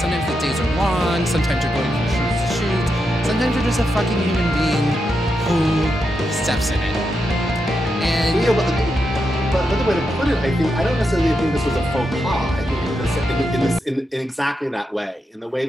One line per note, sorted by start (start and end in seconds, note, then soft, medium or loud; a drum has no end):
0.00 0.25 G4 medium
0.00 0.28 G5 loud
0.07 0.25 D#2 medium
0.07 0.25 D#3 medium
0.07 0.26 A#3 loud
0.07 0.26 D#4 loud
0.26 0.43 D#2 loud
0.26 0.43 D#3 loud
0.26 0.44 A#3 loud
0.26 0.44 D#4 loud
0.26 0.80 D#4 medium
0.26 0.80 D#5 medium
0.26 snare loud
0.26 crash medium
0.44 0.61 D#2 loud
0.44 0.61 D#3 loud
0.44 0.63 A#3 medium
0.44 0.63 D#4 loud
0.63 0.79 D#2 loud
0.63 0.80 D#3 medium
0.63 0.82 A#3 loud
0.63 0.81 D#4 loud
0.63 kick loud
0.63 crash medium
0.81 0.98 D#2 medium
0.81 0.97 D#3 medium
0.81 0.99 A#3 medium
0.81 0.99 D#4 loud
0.81 kick loud
0.99 1.20 D#2 medium
0.99 1.17 D#3 loud
0.99 1.18 A#3 loud
0.99 1.19 D#4 loud
0.99 snare loud
0.99 crash medium
1.18 1.35 A#1 medium
1.18 1.37 A#2 loud
1.18 1.38 F3 medium
1.18 1.38 A#3 loud
1.37 1.53 A#1 loud
1.37 1.54 A#2 loud
1.37 1.55 F3 loud
1.37 1.56 A#3 loud
1.37 1.73 F4 medium
1.37 1.77 F5 loud
1.37 kick loud
1.37 crash medium
1.55 1.72 A#1 loud
1.55 1.73 A#2 medium
1.55 1.74 F3 medium
1.55 1.75 A#3 loud
1.74 1.91 D2 loud
1.74 1.92 A#2 loud
1.74 1.93 F3 loud
1.74 1.94 A#3 loud
1.74 2.11 D4 medium
1.74 2.13 D5 loud
1.74 snare loud
1.74 crash medium
1.93 2.09 A#1 loud
1.93 2.11 A#2 loud
1.93 2.12 F3 loud
1.93 2.12 A#3 loud
2.11 2.28 A#1 loud
2.11 2.30 A#2 medium
2.11 2.31 F3 medium
2.11 2.31 A#3 medium
2.11 2.47 F4 medium
2.11 2.52 F5 loud
2.11 kick loud
2.11 crash medium
2.31 2.49 A#2 medium
2.31 2.46 A#2 medium
2.31 2.50 F3 medium
2.31 2.51 A#3 medium
2.31 kick medium
2.50 2.65 A#1 medium
2.50 2.68 A#2 medium
2.50 2.68 F3 loud
2.50 2.69 A#3 loud
2.50 2.67 C4 medium
2.50 2.68 C5 medium
2.50 snare loud
2.50 crash medium
2.68 2.83 A#1 medium
2.68 2.85 A#2 loud
2.68 2.86 F3 medium
2.68 2.87 A#3 medium
2.68 3.94 D4 medium
2.68 3.95 D5 medium
2.86 3.02 A#1 loud
2.86 3.04 A#2 loud
2.86 3.05 F3 loud
2.86 3.05 A#3 loud
2.86 kick loud
2.86 crash medium
3.06 3.21 A#1 medium
3.06 3.22 A#2 medium
3.06 3.22 F3 loud
3.06 3.23 A#3 loud
3.23 3.39 A#1 medium
3.23 3.39 A#2 medium
3.23 3.40 F3 loud
3.23 3.41 A#3 loud
3.23 snare loud
3.23 crash medium
3.41 3.58 A#1 loud
3.41 3.58 A#2 medium
3.41 3.60 F3 medium
3.41 3.60 A#3 medium
3.60 3.76 A#1 medium
3.60 3.78 A#2 medium
3.60 3.78 F3 loud
3.60 3.79 A#3 loud
3.60 kick loud
3.60 crash medium
3.79 3.94 A#1 medium
3.79 3.96 A#2 medium
3.79 3.96 F3 medium
3.79 3.97 A#3 medium
3.79 kick medium
3.97 4.13 A#1 medium
3.97 4.15 A#2 loud
3.97 4.15 F3 loud
3.97 4.16 A#3 loud
3.97 snare loud
3.97 crash medium
4.16 4.32 F2 medium
4.16 4.33 A#2 medium
4.16 4.33 F3 medium
4.16 4.34 A#3 loud
4.16 snare medium
4.34 4.69 A#1 medium
4.34 4.51 A#2 loud
4.34 4.51 F3 loud
4.34 4.52 A#3 loud
4.34 4.53 F4 medium
4.34 kick loud
4.34 crash medium
4.39 4.56 F5 medium
4.52 4.69 A#2 medium
4.52 4.70 F3 medium
4.52 4.71 A#3 loud
4.52 4.71 F4 medium
4.52 kick medium
4.52 crash medium
4.57 4.74 F5 medium
4.71 4.90 A#1 medium
4.71 4.88 A#2 medium
4.71 4.89 F3 medium
4.71 4.89 A#3 medium
4.71 4.89 G4 medium
4.71 4.92 G5 loud
4.71 snare loud
4.71 crash medium
4.89 5.07 G#2 medium
4.89 5.06 A#2 medium
4.89 5.07 F3 loud
4.89 5.08 A#3 loud
4.89 crash medium
4.94 5.09 G#4 medium
4.94 5.11 G#5 loud
5.08 5.43 A#1 medium
5.08 5.25 A#2 medium
5.08 5.25 F3 medium
5.08 5.26 A#3 loud
5.08 5.26 A#4 medium
5.08 kick loud
5.08 crash medium
5.12 5.30 A#5 loud
5.26 5.43 A#2 medium
5.26 5.44 F3 medium
5.26 5.45 A#3 medium
5.26 5.46 A#4 medium
5.26 kick medium
5.26 crash medium
5.31 5.49 A#5 loud
5.45 5.63 G1 medium
5.45 5.63 A#2 medium
5.45 5.63 F3 medium
5.45 5.63 A#3 medium
5.45 5.82 G#4 medium
5.45 snare loud
5.45 crash medium
5.49 5.86 G#5 medium
5.64 5.82 G#1 medium
5.64 5.81 G#2 medium
5.64 5.81 D#3 loud
5.64 5.82 G#3 loud
5.64 crash medium
5.82 6.00 G#1 medium
5.82 5.99 G#2 medium
5.82 6.00 D#3 loud
5.82 6.00 G#3 loud
5.82 6.01 F4 medium
5.82 6.03 F5 medium
5.82 kick loud
5.82 crash medium
6.00 6.19 G#1 medium
6.00 6.19 G#2 medium
6.00 6.19 D#3 medium
6.00 6.20 G#3 loud
6.00 7.10 D#4 medium
6.00 kick medium
6.00 crash medium
6.05 7.10 D#5 loud
6.19 6.37 G#1 medium
6.19 6.36 G#2 medium
6.19 6.37 D#3 loud
6.19 6.38 G#3 medium
6.19 snare loud
6.19 crash medium
6.37 6.57 G#1 medium
6.37 6.56 G#2 medium
6.37 6.57 D#3 loud
6.37 6.57 G#3 loud
6.37 crash medium
6.57 6.74 D#2 loud
6.57 6.74 G#2 loud
6.57 6.75 D#3 loud
6.57 6.76 G#3 loud
6.57 kick loud
6.57 crash medium
6.75 6.92 G#1 medium
6.75 6.92 G#2 medium
6.75 6.92 D#3 medium
6.75 6.94 G#3 loud
6.75 kick medium
6.75 crash medium
6.93 7.11 G#1 medium
6.93 7.11 G#2 medium
6.93 7.11 D#3 medium
6.93 7.12 G#3 loud
6.93 snare loud
6.93 crash medium
7.12 7.30 A#1 medium
7.12 7.28 A#2 medium
7.12 7.29 F3 loud
7.12 7.30 A#3 loud
7.12 crash medium
7.29 7.65 A#1 loud
7.29 7.46 A#2 loud
7.29 7.47 F3 loud
7.29 7.48 A#3 loud
7.29 7.47 F4 medium
7.29 7.48 F5 loud
7.29 kick loud
7.29 crash medium
7.48 7.66 A#2 medium
7.48 7.66 F3 loud
7.48 7.67 A#3 loud
7.48 7.66 F4 medium
7.48 7.68 F5 medium
7.48 kick medium
7.48 crash medium
7.66 7.85 A#1 medium
7.66 7.84 A#2 medium
7.66 7.85 F3 medium
7.66 7.85 A#3 loud
7.66 7.84 G4 medium
7.66 7.85 G5 medium
7.66 snare loud
7.66 crash medium
7.85 8.04 G#2 medium
7.85 8.02 A#2 medium
7.85 8.03 F3 loud
7.85 8.04 A#3 loud
7.85 8.03 G#4 medium
7.85 8.03 G#5 medium
7.85 crash medium
8.03 8.39 A#1 loud
8.03 8.22 A#2 medium
8.03 8.22 F3 loud
8.03 8.23 A#3 loud
8.03 8.39 G4 medium
8.03 8.42 G5 medium
8.03 kick loud
8.03 crash medium
8.23 8.40 A#2 medium
8.23 8.41 F3 medium
8.23 8.42 A#3 loud
8.23 kick loud
8.23 crash medium
8.40 8.76 B1 medium
8.40 8.57 A#2 medium
8.40 8.58 F3 medium
8.40 8.59 A#3 medium
8.40 8.76 F4 medium
8.40 8.79 F5 medium
8.40 snare loud
8.40 crash medium
8.59 8.77 A#2 medium
8.59 8.77 F3 medium
8.59 8.78 A#3 medium
8.59 crash medium
8.76 8.96 C2 loud
8.76 8.94 C3 loud
8.76 8.96 G3 loud
8.76 8.96 C4 loud
8.76 8.82 G4 medium
8.76 8.82 G5 loud
8.76 kick loud
8.76 crash medium
8.96 9.14 C2 medium
8.96 9.14 C3 medium
8.96 9.15 G3 medium
8.96 9.16 C4 loud
8.96 9.49 G4 medium
8.96 9.52 G5 medium
8.96 kick medium
8.96 crash medium
9.15 9.33 C2 medium
9.15 9.32 C3 medium
9.15 9.33 G3 medium
9.15 9.33 C4 loud
9.15 snare loud
9.15 crash medium
9.33 9.51 C2 medium
9.33 9.50 C3 medium
9.33 9.52 G3 loud
9.33 9.52 C4 loud
9.33 crash medium
9.51 9.69 F1 medium
9.51 9.68 F2 medium
9.51 9.69 C3 medium
9.51 9.69 F3 loud
9.51 10.05 A4 medium
9.51 10.05 A5 medium
9.51 kick loud
9.51 crash medium
9.69 9.88 F1 medium
9.69 9.87 F2 medium
9.69 9.88 C3 medium
9.69 9.89 F3 medium
9.69 kick medium
9.69 crash medium
9.88 10.07 F1 medium
9.88 10.06 F2 medium
9.88 10.07 C3 medium
9.88 10.07 F3 loud
9.88 snare medium
10.07 10.25 F1 medium
10.07 10.25 F2 medium
10.07 10.25 C3 medium
10.07 10.25 F3 medium
10.07 snare loud
10.25 10.42 A#1 medium
10.25 10.43 A#2 medium
10.25 10.43 F3 medium
10.25 10.44 A#3 medium
10.25 10.44 D4 medium
10.25 10.47 D5 medium
10.25 kick loud
10.25 open hi-hat medium
10.44 10.61 A#1 medium
10.44 10.62 A#2 medium
10.44 10.62 F3 medium
10.44 10.63 C4 medium
10.44 10.68 C5 medium
10.44 open hi-hat soft
10.63 10.80 A#1 medium
10.63 10.80 A#2 medium
10.63 10.80 F3 medium
10.63 10.82 D4 medium
10.63 snare loud
10.63 open hi-hat medium
10.68 10.85 D5 medium
10.81 10.97 A#1 medium
10.81 10.99 A#2 medium
10.81 10.99 F3 medium
10.81 11.00 A#3 loud
10.81 11.01 D4 medium
10.81 kick medium
10.81 open hi-hat soft
10.86 11.03 D5 medium
11.00 11.16 A#1 medium
11.00 11.17 A#2 medium
11.00 11.17 F3 medium
11.00 11.72 F4 medium
11.00 kick loud
11.00 open hi-hat medium
11.04 11.76 F5 loud
11.18 11.35 A#1 medium
11.18 11.36 A#2 medium
11.18 11.37 F3 medium
11.18 11.37 A#3 medium
11.18 kick medium
11.18 open hi-hat soft
11.37 11.54 D#2 medium
11.37 11.54 A#2 medium
11.37 11.55 F3 medium
11.37 snare loud
11.37 open hi-hat medium
11.55 11.72 F1 medium
11.55 11.73 F2 medium
11.55 11.74 C3 medium
11.55 11.74 F3 medium
11.55 kick medium
11.55 open hi-hat medium
11.74 11.91 F1 medium
11.74 11.92 F2 medium
11.74 11.93 C3 medium
11.74 11.93 F3 medium
11.74 11.93 F4 medium
11.74 11.94 F5 loud
11.74 kick loud
11.74 open hi-hat medium
11.94 12.10 F1 medium
11.94 12.10 F2 medium
11.94 12.11 C3 medium
11.94 12.12 D4 medium
11.94 12.14 D5 medium
11.94 open hi-hat medium
12.11 12.28 F1 medium
12.11 12.29 F2 medium
12.11 12.29 C3 medium
12.11 12.31 C4 medium
12.11 12.32 C5 medium
12.11 snare loud
12.11 open hi-hat medium
12.30 12.46 F1 medium
12.30 12.47 F2 medium
12.30 12.48 C3 medium
12.30 12.49 F3 loud
12.30 12.49 D4 medium
12.30 12.50 D5 medium
12.30 kick medium
12.30 open hi-hat medium
12.48 12.65 F1 medium
12.48 12.66 F2 medium
12.48 12.66 C3 medium
12.48 12.68 D4 medium
12.48 12.69 D5 medium
12.48 kick loud
12.48 open hi-hat medium
12.67 12.83 F1 medium
12.67 12.85 F2 medium
12.67 12.85 C3 medium
12.67 12.86 F3 medium
12.67 13.04 C4 medium
12.67 13.06 C5 medium
12.67 kick medium
12.67 open hi-hat medium
12.86 13.03 A1 medium
12.86 13.03 F2 medium
12.86 13.03 C3 medium
12.86 snare loud
12.86 open hi-hat medium
13.04 13.20 A#1 medium
13.04 13.21 A#2 medium
13.04 13.22 F3 medium
13.04 13.23 A#3 medium
13.04 13.23 D4 medium
13.04 13.23 D5 medium
13.04 kick medium
13.04 open hi-hat medium
13.22 13.39 A#1 medium
13.22 13.40 A#2 medium
13.22 13.41 F3 medium
13.22 13.41 A#3 medium
13.22 13.76 F4 medium
13.22 13.78 F5 loud
13.22 kick loud
13.22 open hi-hat medium
13.41 13.58 A#1 medium
13.41 13.58 A#2 medium
13.41 13.58 F3 medium
13.41 open hi-hat soft
13.59 13.77 A#1 medium
13.59 13.76 A#2 medium
13.59 13.77 F3 medium
13.59 snare loud
13.59 open hi-hat medium